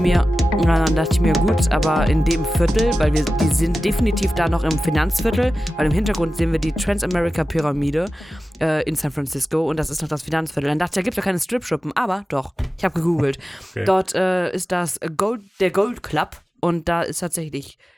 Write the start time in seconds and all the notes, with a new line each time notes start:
Already playing: F4 G#4 C5 G#5
0.04 D#1
0.15 F3, kick, cowbell
0.39 C2 F3, kick, closed hi-hat
0.52 G#3
0.63 F3, kick
0.76 cowbell
0.87 G#1 F3, closed hi-hat, shaker
1.11 F3, kick
1.24 G#3
1.35 F1 F3, closed hi-hat, cowbell, low bongo, low conga
1.48 F2, low bongo
1.59 F3, kick
1.72 F1
1.83 F3, closed hi-hat, low conga, shaker
1.96 D#1 G#3, cowbell
2.07 F3, kick
2.20 D#1
2.31 F3, closed hi-hat, shaker
2.44 F1
2.55 F3, kick, cowbell
2.68 F1 G#3, low conga, shaker
2.79 F1 F3, closed hi-hat, shaker
2.92 F1, shaker
3.03 F3, kick
3.16 cowbell, shaker
3.27 F1 F3, closed hi-hat, low bongo, low conga
3.40 F2 G#3, low bongo, shaker
3.51 F3, kick
3.64 F1
3.75 F3, closed hi-hat, cowbell, low conga, shaker
3.88 D#1
3.99 F3, kick
4.12 G#3
4.23 C2, kick, closed hi-hat
4.36 D#3, cowbell
4.47 kick
4.71 G#1 F3, closed hi-hat, shaker
4.84 F3
4.95 F3, kick
5.19 F1 F3, closed hi-hat
5.32 F2 G#3
5.43 G#3, kick
5.56 F1
5.67 F3, closed hi-hat
5.80 D#1
5.91 F3, kick
6.04 D#1 G#3
6.15 G#3, closed hi-hat
6.28 F1
6.39 F3, kick
6.52 F1
6.63 F1 F3, closed hi-hat
6.76 F1 G#3
6.87 G#3, kick
7.11 F1 F3, closed hi-hat
7.24 F2
7.35 F3, kick
7.48 F1 G#3
7.59 G#3, closed hi-hat
7.72 D#1
7.83 F3, kick
8.07 C2 F3, kick, closed hi-hat
8.20 G#3
8.31 G#3, kick
8.55 G#1 F3, closed hi-hat
8.79 F3, kick
8.92 G#3
9.03 F1 G#3, closed hi-hat
9.16 F2
9.27 F3, kick
9.40 F1
9.51 F3, closed hi-hat
9.64 D#1 G#3
9.75 G#3, kick
9.88 D#1
9.99 F3, closed hi-hat
10.12 F1
10.23 F3, kick
10.36 F1 G#3
10.47 F1 G#3, closed hi-hat
10.60 F1
10.71 F3, kick
10.95 F1 F3, closed hi-hat
11.08 F2 G#3
11.19 G#3, kick
11.32 F1
11.43 F3, closed hi-hat
11.56 D#1
11.67 F3, kick
11.80 C2 G#3
11.91 kick, closed hi-hat
12.04 G1
12.15 G#3, kick
12.28 G#1
12.39 G3, closed hi-hat
12.52 closed hi-hat